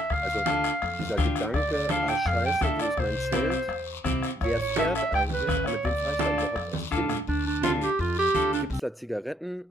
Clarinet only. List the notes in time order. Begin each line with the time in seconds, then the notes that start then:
Already playing: E5
0.12 F5
1.54 D5
1.73 D5
1.91 F5
2.09 G5
2.27 F5
2.46 G5
2.63 E5
2.82 D5
2.99 C5
4.43 C#5
4.62 C#5
4.79 E5
4.97 E5
5.15 G5
5.33 B4
5.68 C#5
5.85 D5
7.28 D4
7.47 D4
7.64 F4
7.83 G4
8.00 F4
8.18 G4
8.54 D4
8.72 C4